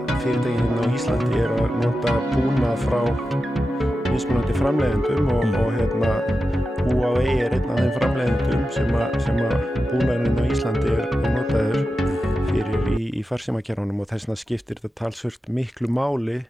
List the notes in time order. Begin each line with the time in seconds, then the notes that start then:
0.08 B1 D#3 B3 C#4 D#4 F#4 B4
0.33 B2 B3
0.46 F#4
0.58 B1 C#4
0.70 D#5
0.83 B2 F#4
1.08 B1 D#5
1.20 B2 C#6
1.32 B1 B5
1.45 F#6
1.57 B1 D#3
1.70 C#4
1.82 B2 B3
1.95 F#4
2.07 C#2 C#3 F3 G#3 C#4 F4 B4
2.32 C#2 B3
2.44 G#4
2.56 C#2 C#4
2.69 F5
2.81 C#2 G#4
3.06 C#2 F5
3.19 C#6
3.31 C#3 B5
3.43 G#6
3.56 C#2 F3
3.68 C#4
3.80 C#2 B3 A4
3.93 G#4
4.05 F#1 F#3 C#4 F#4 A4
4.30 F#1 A3 F#4
4.42 F#1 A4
4.55 F#1 C#4
4.67 F#5
4.79 F#1 G#4 A4
4.92 F#1
5.04 A4 F#5
5.17 F#1 C#6
5.29 F#1 A5
5.42 A6
5.53 F#1 F#3 B4
5.66 C#4
5.79 F1 A3
5.91 A4
6.03 F#1 F#3 C#5
6.28 F#1 A3
6.41 F#1 A4
6.53 F#1 C#4
6.66 F#5
6.78 F#1 A4
6.90 F#1
7.03 F#5
7.15 F#1 C#6
7.28 F#1 A5
7.40 A6
7.52 F#1 F#3
7.65 C#4
7.77 F#2 A3 D5
7.89 A4
8.02 C#2 F3 C#4 F4 G#4 C#5
8.27 C#2 G#3 B4
8.39 C#2 G#4
8.51 C#2 C#4
8.64 F5
8.76 C#2 G#4 C#5
8.89 C#2
9.01 C#5 F5
9.13 C#2 C#6
9.26 C#2 G#5
9.38 G#6
9.50 C#2 F3 B4
9.63 C#4
9.75 B1 G#3
9.88 G#4
10.00 C#2 F3 C#5
10.25 C#2 G#3
10.37 C#2 G#4
10.50 C#2 C#4 G#4
10.62 F5
10.74 C#2 G#4 A4
10.87 C#2
10.99 B4 F5
11.12 C#2 C#6
11.24 C#2 C#5 G#5
11.36 G#6
11.49 C#2 F3
11.61 C#4
11.74 C#3 G#3 A4
11.86 G#4
11.98 F#1 F#3 C#4 F#4 A4
12.23 F#1 A3 F#4
12.36 F#1 A4
12.48 F#1 C#4
12.60 F#5
12.73 F#1 G#4 A4
12.85 F#1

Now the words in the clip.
fyrirtækinn á Íslandi er að nota búnað frá mismunandi framleiðendum og, mm. og hérna Huawei er einn af þeim framleiðendum sem að, sem að búnaðurinn á Íslandi er, er notaður mm -hmm. fyrir í, í farsimakjörunum og þess vegna skiptir þetta talsvört miklu máli